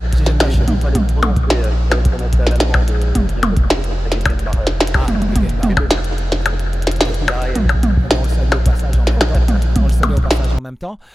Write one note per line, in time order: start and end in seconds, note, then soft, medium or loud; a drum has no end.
0.00 3.12 A#1 medium
0.12 kick medium
0.12 closed hi-hat medium
0.26 snare medium
0.26 closed hi-hat soft
0.40 snare loud
0.40 closed hi-hat medium
0.40 percussion blips soft
0.54 kick loud
0.54 closed hi-hat soft
0.57 kick medium
0.61 kick medium
0.64 kick medium
0.67 kick soft
0.67 closed hi-hat medium
0.67 mid tom medium
0.71 kick soft
0.74 kick soft
0.78 kick soft
0.78 closed hi-hat soft
0.95 kick medium
0.95 closed hi-hat medium
0.95 mid tom medium
1.09 closed hi-hat soft
1.23 closed hi-hat medium
1.23 mid tom loud
1.23 percussion blips medium
1.36 kick loud
1.36 closed hi-hat soft
1.50 snare loud
1.50 closed hi-hat medium
1.64 closed hi-hat soft
1.92 snare medium
1.92 closed hi-hat soft
1.92 percussion blips medium
2.05 kick loud
2.05 closed hi-hat medium
2.19 closed hi-hat soft
2.33 kick medium
2.33 closed hi-hat medium
2.47 snare medium
2.47 closed hi-hat soft
2.51 closed hi-hat soft
2.56 closed hi-hat soft
2.60 snare loud
2.60 closed hi-hat medium
2.74 kick loud
2.74 closed hi-hat soft
2.74 percussion blips medium
2.88 closed hi-hat medium
3.02 closed hi-hat soft
3.15 7.53 F1 medium
3.15 kick medium
3.15 closed hi-hat medium
3.15 mid tom medium
3.29 closed hi-hat soft
3.43 closed hi-hat medium
3.43 mid tom medium
3.43 percussion blips medium
3.56 kick loud
3.56 closed hi-hat soft
3.70 snare loud
3.84 closed hi-hat soft
4.12 snare medium
4.12 closed hi-hat soft
4.21 closed hi-hat soft
4.25 kick loud
4.25 closed hi-hat medium
4.25 percussion blips medium
4.30 closed hi-hat soft
4.39 closed hi-hat soft
4.53 kick medium
4.53 closed hi-hat medium
4.67 snare medium
4.67 closed hi-hat soft
4.80 snare loud
4.87 closed hi-hat medium
4.94 kick loud
4.94 closed hi-hat soft
4.94 percussion blips medium
5.08 closed hi-hat medium
5.08 mid tom medium
5.15 mid tom medium
5.22 closed hi-hat soft
5.22 mid tom medium
5.29 mid tom soft
5.35 kick medium
5.35 closed hi-hat medium
5.35 mid tom medium
5.49 closed hi-hat soft
5.63 closed hi-hat medium
5.63 mid tom loud
5.77 kick loud
5.77 closed hi-hat soft
5.77 percussion blips medium
5.91 snare loud
5.91 closed hi-hat loud
6.04 closed hi-hat soft
6.18 closed hi-hat soft
6.32 snare medium
6.46 closed hi-hat medium
6.46 percussion blips medium
6.59 closed hi-hat soft
6.73 closed hi-hat soft
6.82 closed hi-hat soft
6.87 snare medium
6.87 closed hi-hat soft
6.91 closed hi-hat medium
6.96 closed hi-hat soft
7.01 snare loud
7.01 closed hi-hat medium
7.05 closed hi-hat soft
7.14 closed hi-hat soft
7.28 closed hi-hat medium
7.28 percussion blips medium
7.42 closed hi-hat soft
7.55 10.59 A#1 medium
7.55 kick soft
7.55 closed hi-hat medium
7.55 mid tom medium
7.65 kick medium
7.69 closed hi-hat soft
7.69 percussion blips medium
7.74 kick medium
7.83 closed hi-hat medium
7.83 mid tom medium
7.97 kick loud
8.11 snare loud
8.11 closed hi-hat medium
8.24 closed hi-hat soft
8.52 snare medium
8.52 closed hi-hat soft
8.52 percussion blips medium
8.66 kick loud
8.66 closed hi-hat loud
8.79 closed hi-hat soft
8.93 kick medium
8.93 closed hi-hat medium
9.07 snare medium
9.07 closed hi-hat soft
9.21 snare loud
9.21 closed hi-hat loud
9.21 percussion blips medium
9.34 kick loud
9.34 closed hi-hat soft
9.48 closed hi-hat medium
9.48 mid tom medium
9.62 closed hi-hat soft
9.76 kick medium
9.76 closed hi-hat loud
9.76 mid tom medium
9.89 closed hi-hat soft
10.03 closed hi-hat medium
10.03 mid tom medium
10.03 percussion blips medium
10.17 kick loud
10.17 closed hi-hat soft
10.31 snare loud
10.31 closed hi-hat loud
10.44 closed hi-hat soft